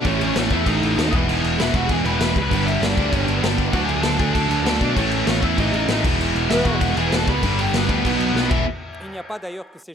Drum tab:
CC |xxxxxxxx|xxxxxxxx|xxxxxxxx|xxxxxxxx|
SD |--o---o-|--o---o-|--o---o-|--o---o-|
BD |o--oo--o|---oo--o|o--oo--o|o--oo--o|

CC |xxxxxxxx|xxxxxxxx|xxxxxx-x|--------|
SD |--o---o-|--o---o-|--o---o-|--------|
BD |o--oo--o|---oo--o|o--oo--o|--------|